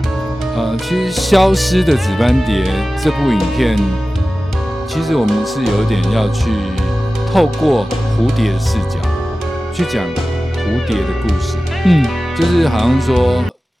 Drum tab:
RD |xxxxxxxxxxxx|xxxxxxxxxxxx|xxxxxxxxxxxx|
SD |--oo-----o--|--oo-----o-o|---o-----o--|
BD |o-----o----o|o----oo----o|o-----o----o|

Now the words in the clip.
呃，其实《消失的紫斑蝶》这部影片，其实我们是有点要去透过蝴蝶的视角去讲蝴蝶的故事。嗯，就是好像说